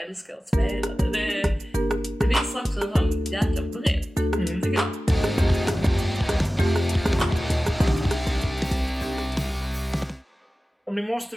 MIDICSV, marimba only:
0, 0, Header, 1, 2, 480
1, 0, Start_track
1, 0, Key_signature, -2, "minor"
1, 0, Tempo, 606061
1, 421, Time_signature, 4, 2, 24, 8
1, 8824, End_track
2, 0, Start_track
2, 0, Title_t, "Marimba"
2, 0, Program_c, 0, 12
2, 419, Note_on_c, 0, 58, 89
2, 421, Note_on_c, 0, 62, 87
2, 423, Note_on_c, 0, 67, 85
2, 424, Note_on_c, 0, 70, 103
2, 757, Note_off_c, 0, 58, 0
2, 758, Note_off_c, 0, 62, 0
2, 758, Note_off_c, 0, 67, 0
2, 759, Note_off_c, 0, 70, 0
2, 786, Note_on_c, 0, 58, 79
2, 786, Note_on_c, 0, 62, 72
2, 788, Note_on_c, 0, 67, 68
2, 790, Note_on_c, 0, 70, 88
2, 876, Note_off_c, 0, 58, 0
2, 877, Note_off_c, 0, 62, 0
2, 878, Note_off_c, 0, 67, 0
2, 878, Note_off_c, 0, 70, 0
2, 1379, Note_on_c, 0, 58, 90
2, 1381, Note_on_c, 0, 62, 82
2, 1383, Note_on_c, 0, 67, 81
2, 1384, Note_on_c, 0, 70, 98
2, 1481, Note_off_c, 0, 58, 0
2, 1482, Note_off_c, 0, 62, 0
2, 1483, Note_off_c, 0, 67, 0
2, 1484, Note_off_c, 0, 70, 0
2, 1746, Note_on_c, 0, 58, 80
2, 1747, Note_on_c, 0, 62, 69
2, 1748, Note_on_c, 0, 67, 70
2, 1749, Note_on_c, 0, 70, 85
2, 1836, Note_off_c, 0, 58, 0
2, 1837, Note_off_c, 0, 62, 0
2, 1838, Note_off_c, 0, 67, 0
2, 1838, Note_off_c, 0, 70, 0
2, 2339, Note_on_c, 0, 57, 95
2, 2340, Note_on_c, 0, 62, 85
2, 2342, Note_on_c, 0, 66, 87
2, 2344, Note_on_c, 0, 69, 107
2, 2677, Note_off_c, 0, 57, 0
2, 2677, Note_off_c, 0, 62, 0
2, 2678, Note_off_c, 0, 66, 0
2, 2679, Note_off_c, 0, 69, 0
2, 2706, Note_on_c, 0, 57, 79
2, 2706, Note_on_c, 0, 62, 75
2, 2709, Note_on_c, 0, 66, 72
2, 2710, Note_on_c, 0, 69, 88
2, 2797, Note_off_c, 0, 57, 0
2, 2797, Note_off_c, 0, 62, 0
2, 2798, Note_off_c, 0, 66, 0
2, 2799, Note_off_c, 0, 69, 0
2, 3299, Note_on_c, 0, 57, 91
2, 3300, Note_on_c, 0, 62, 82
2, 3301, Note_on_c, 0, 66, 84
2, 3303, Note_on_c, 0, 69, 97
2, 3401, Note_off_c, 0, 57, 0
2, 3401, Note_off_c, 0, 62, 0
2, 3402, Note_off_c, 0, 66, 0
2, 3403, Note_off_c, 0, 69, 0
2, 3666, Note_on_c, 0, 57, 78
2, 3667, Note_on_c, 0, 62, 70
2, 3669, Note_on_c, 0, 66, 71
2, 3670, Note_on_c, 0, 69, 85
2, 3756, Note_off_c, 0, 57, 0
2, 3757, Note_off_c, 0, 62, 0
2, 3758, Note_off_c, 0, 66, 0
2, 3759, Note_off_c, 0, 69, 0
2, 4019, Note_on_c, 0, 57, 82
2, 4020, Note_on_c, 0, 62, 77
2, 4022, Note_on_c, 0, 66, 77
2, 4024, Note_on_c, 0, 69, 93
2, 4121, Note_off_c, 0, 57, 0
2, 4121, Note_off_c, 0, 62, 0
2, 4122, Note_off_c, 0, 66, 0
2, 4123, Note_off_c, 0, 69, 0
2, 4260, Note_on_c, 0, 57, 94
2, 4262, Note_on_c, 0, 60, 87
2, 4263, Note_on_c, 0, 65, 86
2, 4266, Note_on_c, 0, 67, 106
2, 4597, Note_off_c, 0, 57, 0
2, 4598, Note_off_c, 0, 60, 0
2, 4599, Note_off_c, 0, 65, 0
2, 4600, Note_off_c, 0, 67, 0
2, 4628, Note_on_c, 0, 57, 81
2, 4629, Note_on_c, 0, 60, 72
2, 4631, Note_on_c, 0, 65, 70
2, 4634, Note_on_c, 0, 67, 87
2, 4718, Note_off_c, 0, 57, 0
2, 4718, Note_off_c, 0, 60, 0
2, 4719, Note_off_c, 0, 65, 0
2, 4720, Note_off_c, 0, 67, 0
2, 5221, Note_on_c, 0, 57, 92
2, 5223, Note_on_c, 0, 60, 85
2, 5224, Note_on_c, 0, 65, 85
2, 5225, Note_on_c, 0, 67, 100
2, 5322, Note_off_c, 0, 57, 0
2, 5323, Note_off_c, 0, 60, 0
2, 5324, Note_off_c, 0, 65, 0
2, 5324, Note_off_c, 0, 67, 0
2, 5589, Note_on_c, 0, 57, 81
2, 5590, Note_on_c, 0, 60, 73
2, 5591, Note_on_c, 0, 65, 72
2, 5593, Note_on_c, 0, 67, 91
2, 5678, Note_off_c, 0, 57, 0
2, 5679, Note_off_c, 0, 60, 0
2, 5679, Note_off_c, 0, 65, 0
2, 5680, Note_off_c, 0, 67, 0
2, 6180, Note_on_c, 0, 60, 95
2, 6181, Note_on_c, 0, 62, 85
2, 6183, Note_on_c, 0, 63, 87
2, 6183, Note_on_c, 0, 67, 103
2, 6517, Note_off_c, 0, 60, 0
2, 6518, Note_off_c, 0, 62, 0
2, 6519, Note_off_c, 0, 63, 0
2, 6519, Note_off_c, 0, 67, 0
2, 6546, Note_on_c, 0, 60, 77
2, 6547, Note_on_c, 0, 62, 75
2, 6549, Note_on_c, 0, 63, 68
2, 6550, Note_on_c, 0, 67, 86
2, 6636, Note_off_c, 0, 60, 0
2, 6637, Note_off_c, 0, 62, 0
2, 6638, Note_off_c, 0, 63, 0
2, 6638, Note_off_c, 0, 67, 0
2, 7140, Note_on_c, 0, 60, 92
2, 7141, Note_on_c, 0, 62, 86
2, 7142, Note_on_c, 0, 63, 84
2, 7144, Note_on_c, 0, 67, 99
2, 7241, Note_off_c, 0, 60, 0
2, 7242, Note_off_c, 0, 62, 0
2, 7242, Note_off_c, 0, 63, 0
2, 7243, Note_off_c, 0, 67, 0
2, 7509, Note_on_c, 0, 60, 78
2, 7510, Note_on_c, 0, 62, 70
2, 7511, Note_on_c, 0, 63, 70
2, 7514, Note_on_c, 0, 67, 88
2, 7598, Note_off_c, 0, 60, 0
2, 7599, Note_off_c, 0, 62, 0
2, 7599, Note_off_c, 0, 63, 0
2, 7600, Note_off_c, 0, 67, 0
2, 8824, End_track
0, 0, End_of_file